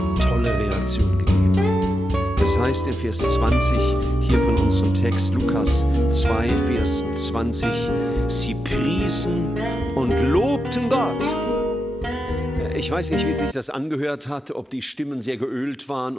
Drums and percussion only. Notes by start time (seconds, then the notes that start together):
0.16 kick, closed hi-hat
0.44 closed hi-hat
0.71 cross-stick, closed hi-hat
0.99 kick, closed hi-hat
1.27 kick, cross-stick, closed hi-hat
1.54 closed hi-hat
1.82 closed hi-hat
2.10 kick, closed hi-hat
2.37 kick, cross-stick, closed hi-hat
2.64 closed hi-hat
2.92 closed hi-hat
3.19 cross-stick, closed hi-hat
3.47 kick, closed hi-hat
3.74 closed hi-hat
4.02 closed hi-hat
4.29 kick, cross-stick, closed hi-hat
4.57 kick, closed hi-hat
4.84 closed hi-hat
5.12 cross-stick, closed hi-hat
5.39 kick, closed hi-hat
5.67 kick, cross-stick, closed hi-hat
5.94 closed hi-hat
6.22 closed hi-hat
6.49 kick, closed hi-hat